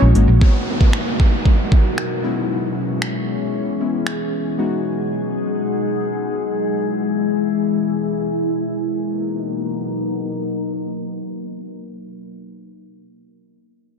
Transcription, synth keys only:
0.15 F#3 G#3 A#3 C#4 F#4
0.41 A#3 B3 D#4 F#4
2.23 G#3 B3 C#4 E4
3.80 G#3 B3 C#4 E4
4.58 G#3 B3 D#4 F#4

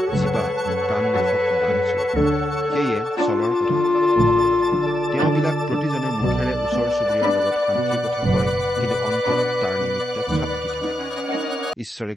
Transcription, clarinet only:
Already playing: F#4
0.13 B4
2.16 A4
3.17 F4
6.23 D5
8.25 B4
10.28 B4
11.31 A#4

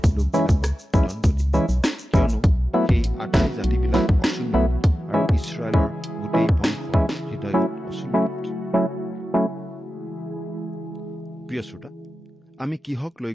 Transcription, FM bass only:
0.04 C#2
0.49 C#2
0.94 B1
1.24 C#2
1.69 B1
2.14 A1
2.44 B1
2.89 A1
3.34 A1
3.64 B1
4.09 B1
4.54 B1

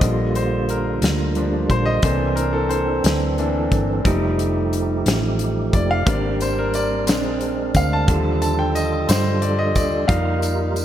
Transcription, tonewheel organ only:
0.02 D3 G3 A#3 D#4
0.09 F4
2.03 E3 C4 D4 A4
4.06 F3 A3 D#4 G4
6.06 G3 B3 D4 A#4
6.13 C4
7.08 G#3 C4 D4 A#4
8.10 D3 G3 F4 A4
10.08 G3 D#4 F4 A#4

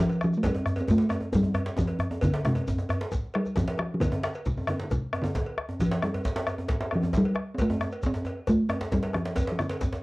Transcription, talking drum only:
0.00 F3
0.24 F3
0.37 A3
0.46 G3
0.81 C4
0.91 A3
1.35 G3
1.79 F3
2.24 D3
2.46 C3
3.35 G3
3.56 F3
3.79 F3
3.94 F3
4.00 D3
4.46 C3
4.69 D3
4.83 D3
4.91 C3
5.22 D3
5.81 F3
6.03 G3
6.95 F3
7.17 G3
7.54 C4
7.61 A3
8.06 C4
8.49 A3
8.93 G3
9.15 F3
9.52 F3
9.60 D3

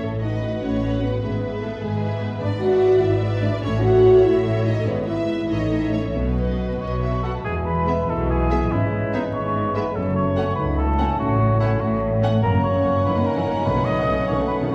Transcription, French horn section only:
0.02 A3
0.23 D#4
0.62 C#4
1.00 B3
1.60 A3
1.80 G#3
2.20 B3
2.41 D4
2.59 F#4
3.01 E4
3.42 D4
3.61 C#4
3.81 F#4
4.23 E4
4.65 D#4
4.87 B3
5.07 E4
5.50 D#4
5.94 C#4
6.15 B3
8.08 E4
8.72 C#4
9.36 B3
9.97 C#4
10.58 D#4
11.20 C#4
11.82 A3
12.43 C#4
13.06 D#4
14.29 C#4

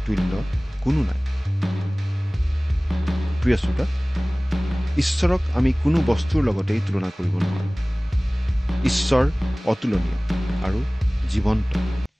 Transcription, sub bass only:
Already playing: G1
0.90 C2
1.45 G2
2.34 D2
3.62 C2
4.87 D2
6.32 G2
7.23 G2
7.76 A1
8.12 B1
9.93 A1
10.65 B1
11.01 B1

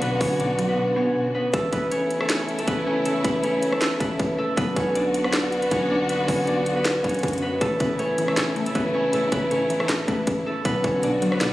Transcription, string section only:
Already playing: D3 B3 F#4
1.53 C#3 A3 E4
4.57 D3 B3 F#4
7.61 C#3 A3 E4
10.65 D3 B3 F#4

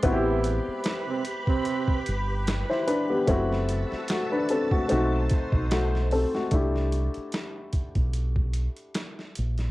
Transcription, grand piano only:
0.03 B3 C4 E4 F#4
0.13 G4
2.70 E4 C5
2.87 D4 B4
3.10 B3 G4
3.27 A3 C4 E4 F#4
4.10 A3 F#4
4.32 D4 B4
4.50 C4 A4
4.72 A3 F#4
4.89 A3 C4 D#4 F#4
5.71 A3 F#4
6.12 C4 A4
6.35 A3 F#4
6.51 A3 D4 E4 G4

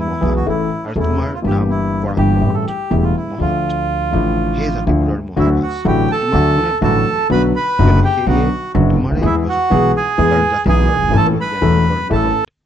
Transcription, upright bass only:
Already playing: E2
0.22 B1
0.47 A1
0.96 E1
1.45 G1
2.17 G1
2.42 A1
2.91 E1
3.40 D2
4.13 A1
4.87 D2
5.37 D2
5.85 A1
6.33 D2
6.82 A1
7.30 B1
7.79 F#1
8.26 B1
8.75 F#1
9.05 C#2
9.12 D2
9.17 D#2
9.23 E2
9.72 B1
10.18 E2
10.66 B1
10.97 F#1
11.02 G1
11.08 G#1
11.14 A1
11.62 E1
12.11 A1

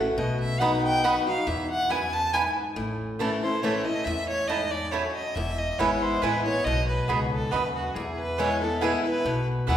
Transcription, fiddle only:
0.17 D#5
0.40 E5
0.59 F#5
0.84 G5
1.04 F#5
1.28 F5
1.47 E5
1.70 F#5
1.91 G#5
2.13 A5
2.33 G#5
3.43 C5
3.63 C#5
3.85 D#5
4.05 E5
4.28 C#5
4.48 D#5
4.71 D5
4.92 C#5
5.15 D#5
5.35 E5
5.58 D#5
5.79 C#5
6.02 C5
6.22 B4
6.45 C#5
6.64 D#5
6.88 B4
7.09 G#4
7.32 A4
7.51 B4
7.75 F#4
7.94 G#4
8.18 B4
8.39 C#5
8.61 A4
8.81 G#4
9.05 B4
9.68 F#5

